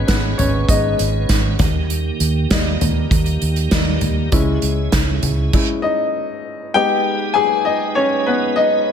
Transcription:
0.00 0.70 G#3 medium
0.00 1.56 G#3 medium
0.00 0.10 B3 medium
0.00 0.40 C#4 medium
0.00 1.57 C#4 medium
0.00 0.70 D#4 medium
0.00 0.07 B4 medium
0.00 1.56 B4 medium
0.00 0.38 C#5 medium
0.00 0.69 D#5 medium
0.07 0.33 G#1 medium
0.07 0.37 B3 medium
0.07 0.39 B4 medium
0.07 kick medium
0.07 snare loud
0.07 closed hi-hat medium
0.38 0.64 G#1 loud
0.38 0.67 C#4 medium
0.38 0.69 C#5 medium
0.38 closed hi-hat medium
0.38 floor tom medium
0.69 0.94 G#1 medium
0.69 0.96 G#3 soft
0.69 0.97 B3 soft
0.69 1.57 D#4 medium
0.69 1.55 D#5 medium
0.69 kick loud
0.69 closed hi-hat medium
0.99 1.24 G#1 medium
0.99 closed hi-hat medium
1.29 1.54 G#1 loud
1.29 kick loud
1.29 snare loud
1.29 closed hi-hat medium
1.59 2.09 D#2 medium
1.59 4.30 D#3 medium
1.59 4.30 A#3 medium
1.59 4.30 G4 medium
1.59 kick loud
1.59 snare soft
1.59 closed hi-hat medium
1.59 floor tom medium
1.90 closed hi-hat medium
2.20 2.45 D#2 loud
2.20 closed hi-hat medium
2.51 2.76 D#2 medium
2.51 2.91 G3 soft
2.51 2.91 A#3 soft
2.51 2.91 D#4 medium
2.51 kick medium
2.51 snare medium
2.51 closed hi-hat medium
2.81 3.06 D#2 medium
2.81 closed hi-hat medium
2.81 floor tom medium
3.11 3.36 D#2 medium
3.11 kick loud
3.11 closed hi-hat medium
3.26 closed hi-hat soft
3.42 3.67 D#2 medium
3.42 closed hi-hat medium
3.56 closed hi-hat soft
3.71 3.97 D#2 medium
3.71 3.99 G3 soft
3.71 3.99 A#3 soft
3.71 3.99 D#4 soft
3.71 kick loud
3.71 snare loud
3.71 closed hi-hat medium
4.01 4.27 D#2 loud
4.01 closed hi-hat medium
4.01 floor tom medium
4.32 4.57 C#2 medium
4.32 5.52 C#3 medium
4.32 5.19 G#3 medium
4.32 5.52 G#3 medium
4.32 5.19 C#4 medium
4.32 5.53 E4 medium
4.32 5.20 E4 medium
4.32 kick loud
4.32 closed hi-hat medium
4.62 4.87 C#2 loud
4.62 closed hi-hat medium
4.92 5.18 C#2 medium
4.92 kick loud
4.92 snare loud
4.92 closed hi-hat medium
5.23 5.48 C#2 medium
5.23 closed hi-hat medium
5.23 floor tom medium
5.53 5.81 G#3 soft
5.53 5.81 C#4 soft
5.53 5.81 E4 soft
5.53 kick loud
5.53 crash medium
5.82 6.71 D#4 medium
5.82 6.77 D#5 medium
6.74 7.15 G#3 medium
6.74 8.92 G#3 medium
6.74 7.15 B3 medium
6.74 8.92 D#4 medium
6.74 7.15 D#4 medium
6.74 7.32 G4 medium
6.74 8.92 B4 medium
6.74 7.31 G5 loud
7.34 7.63 G#4 medium
7.34 7.66 G#5 loud
7.65 7.94 D#4 medium
7.65 7.96 D#5 medium
7.95 8.25 C#4 medium
7.95 8.27 C#5 medium
8.27 8.55 B3 medium
8.27 8.58 B4 medium
8.56 8.92 D#4 medium
8.56 8.92 D#5 loud

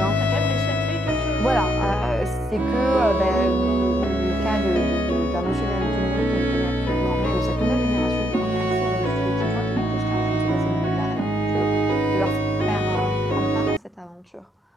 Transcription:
0.00 1.08 G#1 loud
0.00 1.03 G#2 medium
0.00 1.10 C#4 medium
0.00 0.55 E4 medium
0.00 1.03 E5 loud
0.00 1.09 E5 loud
0.32 0.93 B4 medium
0.70 1.08 E4 medium
1.07 2.56 B1 medium
1.07 2.52 B1 medium
1.07 2.20 D#4 medium
1.07 2.15 D#5 medium
1.07 2.20 D#5 medium
1.46 2.05 F#4 medium
1.83 2.42 B4 medium
2.20 2.57 F#4 medium
2.57 5.48 C#2 medium
2.57 2.93 C#2 medium
2.57 3.32 E4 loud
2.57 4.04 C#5 medium
2.94 3.27 E4 medium
2.94 3.27 G#4 medium
3.30 4.04 B3 medium
3.30 3.63 B3 medium
3.30 3.63 E4 soft
3.30 3.63 G#4 medium
3.67 3.99 E4 soft
3.67 3.99 G#4 medium
4.03 4.37 G#2 medium
4.03 5.12 C#4 medium
4.03 4.77 E5 medium
4.39 4.71 E4 soft
4.39 4.72 G#4 medium
4.74 5.06 B3 medium
4.74 5.07 E4 soft
4.74 5.07 G#4 medium
4.74 5.10 D#5 medium
5.09 5.46 B3 medium
5.09 5.42 E4 medium
5.09 5.43 G#4 medium
5.09 5.45 C#5 medium
5.46 5.80 B1 medium
5.46 8.35 B1 medium
5.46 6.90 C#4 loud
5.46 5.82 F#4 medium
5.81 6.14 A3 medium
5.81 6.14 D#4 medium
5.81 6.19 G#4 medium
6.17 6.50 B3 medium
6.17 6.50 D#4 soft
6.17 6.89 A4 medium
6.17 6.50 A4 medium
6.53 6.85 D#4 soft
6.53 6.86 A4 medium
6.87 7.24 F#2 medium
6.87 7.61 D#4 medium
6.87 7.26 B4 medium
7.24 7.57 D#4 medium
7.24 7.57 A4 medium
7.24 7.59 C#5 medium
7.60 8.33 B3 medium
7.60 7.93 B3 soft
7.60 7.93 D#4 medium
7.60 7.93 A4 medium
7.60 8.35 D#5 medium
7.97 8.30 D#4 medium
7.97 8.30 A4 medium
8.33 11.21 A1 medium
8.33 8.69 A2 medium
8.33 9.07 F#4 loud
8.33 9.06 C#5 medium
8.71 9.02 E4 medium
8.71 9.02 F#4 medium
9.05 9.79 C#4 medium
9.05 9.37 C#4 soft
9.05 9.37 E4 medium
9.05 9.38 F#4 medium
9.05 9.42 B4 medium
9.40 9.73 E4 soft
9.40 9.73 F#4 soft
9.40 9.78 A4 medium
9.76 10.11 A2 medium
9.76 10.85 D#4 medium
9.76 10.49 F#4 medium
10.12 10.44 E3 medium
10.12 10.44 F#4 medium
10.48 10.80 E3 soft
10.48 10.80 C#4 soft
10.48 10.85 E4 medium
10.48 10.80 F#4 medium
10.84 11.19 C#4 medium
10.84 11.15 E4 medium
10.84 11.19 F#4 medium
10.84 11.15 F#4 medium
11.19 13.77 G#1 medium
11.19 11.53 G#2 medium
11.19 12.62 D#4 loud
11.19 11.91 G#4 medium
11.55 11.86 F#4 medium
11.55 11.86 G#4 medium
11.89 12.22 C#4 medium
11.89 12.22 F#4 soft
11.89 12.22 G#4 medium
11.89 12.27 B4 medium
12.25 12.57 F#4 soft
12.25 12.57 G#4 medium
12.25 12.62 C#5 medium
12.60 12.95 D#2 medium
12.60 13.33 F#4 loud
12.60 12.97 D#5 medium
12.95 13.28 F#4 medium
12.95 13.28 G#4 medium
12.95 13.32 B4 medium
13.31 13.63 C#4 medium
13.31 13.77 D#4 medium
13.31 13.63 F#4 medium
13.31 13.63 G#4 medium
13.31 13.69 C#5 medium
13.66 13.77 F#4 soft
13.66 13.77 G#4 medium
13.66 13.77 D#5 medium

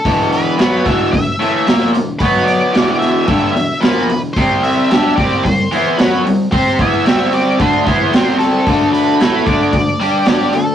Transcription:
0.00 0.32 A4 medium
0.05 0.58 E2 medium
0.05 0.57 B2 medium
0.05 0.58 E3 medium
0.05 kick loud
0.05 open hi-hat medium
0.33 0.87 B4 medium
0.33 open hi-hat soft
0.58 0.84 B2 loud
0.58 0.84 F#3 loud
0.58 0.85 B3 loud
0.58 snare loud
0.58 open hi-hat medium
0.85 1.11 E2 medium
0.85 1.12 B2 loud
0.85 1.12 E3 loud
0.85 1.11 E5 medium
0.85 kick medium
0.85 open hi-hat medium
1.12 1.34 E2 medium
1.12 1.34 B2 medium
1.12 1.89 E5 medium
1.12 kick medium
1.12 open hi-hat medium
1.40 1.65 A2 medium
1.40 1.66 E3 medium
1.40 1.67 A3 medium
1.40 open hi-hat medium
1.67 1.93 A#2 medium
1.67 1.93 F3 medium
1.67 1.93 A#3 medium
1.67 snare loud
1.67 open hi-hat medium
1.94 2.15 E2 medium
1.94 2.16 B2 medium
1.94 open hi-hat medium
2.19 2.73 B2 medium
2.19 2.74 F#3 loud
2.19 2.74 B3 loud
2.19 2.47 B4 medium
2.19 kick medium
2.19 open hi-hat medium
2.44 2.99 D5 loud
2.44 open hi-hat medium
2.73 3.27 E2 medium
2.73 3.27 B2 loud
2.73 3.28 E3 loud
2.73 snare loud
2.73 open hi-hat medium
2.99 3.26 E5 medium
2.99 open hi-hat medium
3.27 3.54 G2 medium
3.27 3.54 D3 loud
3.27 3.55 G3 medium
3.27 3.51 E5 loud
3.27 kick medium
3.27 open hi-hat medium
3.52 3.77 E2 medium
3.52 3.77 B2 medium
3.52 3.81 E5 loud
3.56 open hi-hat soft
3.81 4.08 A#2 medium
3.81 4.09 F3 medium
3.81 4.09 A#3 medium
3.81 4.19 B4 medium
3.81 snare loud
3.81 open hi-hat medium
4.09 4.31 E2 medium
4.09 4.31 B2 medium
4.09 open hi-hat soft
4.34 4.90 C3 medium
4.34 4.63 C5 medium
4.34 kick loud
4.34 open hi-hat medium
4.38 4.90 G3 loud
4.38 4.91 C4 loud
4.63 4.88 E5 medium
4.63 open hi-hat medium
4.90 5.16 G3 loud
4.90 5.17 D4 loud
4.90 5.18 G4 medium
4.90 5.16 E5 medium
4.90 snare loud
4.90 open hi-hat medium
5.16 5.43 C3 medium
5.16 5.43 G3 medium
5.16 5.44 C4 loud
5.16 5.44 D5 medium
5.16 kick loud
5.16 open hi-hat medium
5.43 5.66 C3 medium
5.43 5.66 G3 medium
5.43 5.96 C5 medium
5.43 kick medium
5.43 open hi-hat medium
5.72 5.97 E3 medium
5.72 5.98 B3 medium
5.72 5.98 E4 loud
5.72 open hi-hat medium
5.96 6.24 F#3 medium
5.96 6.24 C#4 medium
5.96 6.25 F#4 medium
5.96 6.20 B4 medium
5.96 snare loud
5.96 open hi-hat medium
6.25 6.46 C3 medium
6.25 6.47 G3 medium
6.25 open hi-hat medium
6.52 6.78 C4 medium
6.52 6.79 G4 medium
6.52 6.79 C5 loud
6.52 kick loud
6.52 open hi-hat medium
6.79 7.05 E3 medium
6.79 7.05 B3 loud
6.79 7.06 E4 medium
6.79 7.34 E5 loud
6.79 kick loud
6.79 open hi-hat medium
7.06 7.58 C3 medium
7.06 7.58 G3 loud
7.06 7.59 C4 loud
7.06 snare loud
7.06 open hi-hat medium
7.33 7.61 D5 medium
7.33 open hi-hat soft
7.58 7.85 D3 medium
7.58 7.85 A3 loud
7.58 7.86 D4 medium
7.58 8.36 C5 medium
7.58 kick loud
7.58 open hi-hat medium
7.86 8.12 E3 loud
7.86 8.12 B3 medium
7.86 8.13 E4 loud
7.86 kick loud
7.86 open hi-hat medium
8.12 8.65 C3 medium
8.12 8.66 G3 medium
8.12 8.67 C4 loud
8.12 snare loud
8.12 open hi-hat medium
8.38 8.93 A4 loud
8.38 open hi-hat medium
8.67 9.19 D3 medium
8.67 9.19 A3 loud
8.67 9.21 D4 loud
8.67 kick loud
8.67 open hi-hat medium
8.93 9.48 B4 loud
8.93 open hi-hat medium
9.20 9.46 A3 medium
9.20 9.46 E4 loud
9.20 9.47 A4 loud
9.20 snare loud
9.20 open hi-hat medium
9.45 9.71 D3 loud
9.45 9.72 A3 medium
9.45 9.73 D4 loud
9.45 9.71 D5 medium
9.45 kick loud
9.45 open hi-hat medium
9.72 9.94 D3 medium
9.72 9.95 A3 medium
9.72 10.55 D5 loud
9.72 kick medium
9.72 open hi-hat medium
10.00 10.25 G3 medium
10.00 10.27 D4 loud
10.00 10.27 G4 loud
10.00 open hi-hat medium
10.26 10.52 G3 medium
10.26 10.53 D4 medium
10.26 10.53 G4 medium
10.26 snare loud
10.26 open hi-hat medium
10.53 10.74 D3 medium
10.53 10.74 A3 medium
10.53 10.74 A4 medium
10.53 open hi-hat medium

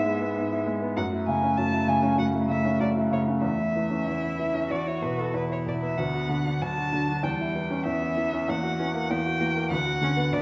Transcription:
0.00 0.36 G#2 soft
0.00 0.06 G#3 soft
0.00 0.21 B3 soft
0.00 0.97 B3 soft
0.00 0.51 E4 soft
0.00 0.63 E5 medium
0.06 0.30 G#3 soft
0.21 0.45 B3 soft
0.36 0.95 G#2 soft
0.51 0.76 E4 soft
0.66 0.91 G#3 soft
0.82 0.97 B3 soft
0.96 1.56 F#2 soft
0.96 4.01 A3 soft
0.96 1.04 F#5 medium
1.13 1.36 E4 soft
1.27 1.52 C#3 soft
1.27 1.59 G#5 medium
1.43 1.67 C#4 soft
1.57 2.16 F#2 soft
1.57 1.90 A5 medium
1.72 1.97 E4 soft
1.88 2.12 C#3 soft
1.88 2.18 G#5 medium
2.03 2.27 C#4 soft
2.18 2.79 F#2 soft
2.18 2.27 F#5 medium
2.33 2.59 E4 soft
2.49 2.74 C#3 soft
2.49 2.80 E5 medium
2.65 2.90 C#4 soft
2.80 3.42 F#2 soft
2.80 2.89 D5 medium
2.97 3.22 E4 soft
3.12 3.37 C#3 soft
3.12 3.21 C#5 soft
3.28 3.44 C#4 soft
3.42 4.06 E2 soft
3.42 4.73 E5 medium
3.59 3.85 E4 soft
3.76 4.01 E3 soft
3.90 4.16 C#4 soft
4.06 4.69 E2 soft
4.06 4.67 E4 soft
4.23 4.49 E4 soft
4.39 4.65 E3 soft
4.54 4.71 C#4 soft
4.70 5.33 E2 soft
4.70 5.35 F#4 soft
4.70 4.89 D5 medium
4.87 5.13 E4 soft
4.87 5.05 C#5 soft
5.02 5.28 B2 soft
5.02 5.21 B4 soft
5.18 5.44 B3 soft
5.18 5.35 A4 soft
5.34 5.97 E2 soft
5.34 5.98 E4 soft
5.34 5.42 B4 medium
5.50 5.76 E4 soft
5.50 5.58 C#5 soft
5.66 5.92 B2 soft
5.66 5.74 D5 soft
5.82 5.99 B3 soft
5.82 6.00 E5 soft
5.98 6.60 D2 soft
5.98 6.58 B3 soft
5.98 6.63 F#5 medium
6.14 6.40 F#4 soft
6.29 6.55 D3 soft
6.46 6.71 D4 soft
6.61 7.23 D2 soft
6.61 7.25 F#3 soft
6.61 7.25 A5 medium
6.78 7.03 F#4 soft
6.93 7.18 D3 soft
7.08 7.24 D4 soft
7.23 7.84 E2 soft
7.23 7.85 G3 soft
7.23 7.85 G5 medium
7.40 7.65 E4 soft
7.55 7.80 E3 soft
7.70 7.96 C#4 soft
7.86 8.46 E2 soft
7.86 8.50 B3 soft
7.86 8.51 E5 medium
8.02 8.27 E4 soft
8.17 8.42 E3 soft
8.33 8.49 C#4 soft
8.48 9.09 E2 medium
8.48 8.78 A#3 soft
8.48 9.12 F#5 medium
8.63 8.88 F#4 soft
8.78 9.04 E3 soft
8.78 8.86 C#4 soft
8.94 9.19 A#3 soft
9.10 9.70 E2 soft
9.10 9.18 B3 soft
9.10 9.70 G5 medium
9.25 9.50 F#4 soft
9.40 9.65 E3 soft
9.40 9.48 A#3 medium
9.55 9.71 A#3 soft
9.70 10.31 D2 medium
9.70 9.78 B3 medium
9.70 10.35 F#5 medium
9.86 10.11 F#4 soft
10.02 10.26 D3 soft
10.02 10.11 C#4 medium
10.17 10.41 B3 soft
10.32 10.41 D2 soft
10.32 10.41 B3 medium
10.32 10.41 D5 medium

